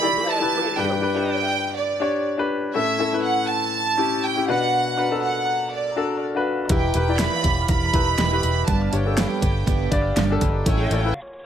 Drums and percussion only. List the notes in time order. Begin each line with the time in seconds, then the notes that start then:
6.69 kick, closed hi-hat
6.94 closed hi-hat
7.19 snare, closed hi-hat
7.44 kick, snare, closed hi-hat
7.68 kick, closed hi-hat
7.94 kick, closed hi-hat
8.18 snare, closed hi-hat
8.43 closed hi-hat
8.68 kick, closed hi-hat
8.93 closed hi-hat
9.17 snare, closed hi-hat
9.42 kick, closed hi-hat
9.67 kick, closed hi-hat
9.92 kick, closed hi-hat
10.17 snare, closed hi-hat
10.41 kick, closed hi-hat
10.66 kick, closed hi-hat
10.91 closed hi-hat